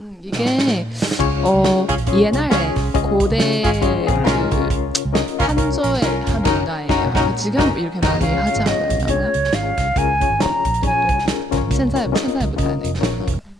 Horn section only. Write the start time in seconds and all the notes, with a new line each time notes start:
1.88 C#4 F4 G#4
2.06 C#4 F4 G#4
2.31 C#4 F4 G#4
2.50 C#4 F4 G#4
3.64 C#4 F4 G#4
3.80 C#4 F4 G#4
4.07 C#4 F4 G#4
4.24 C#4 F4 A#4
5.39 C#4 F4 A#4
5.56 C#4 F4 A#4
5.82 C#4 F4 A#4
6.02 C#4 F4 A#4
6.45 D#4 F#4 A#4
6.89 D#4 F#4 A#4
7.15 D#4 F#4 A#4
7.57 D#4 F#4 A#4
8.02 D#4 F#4 A#4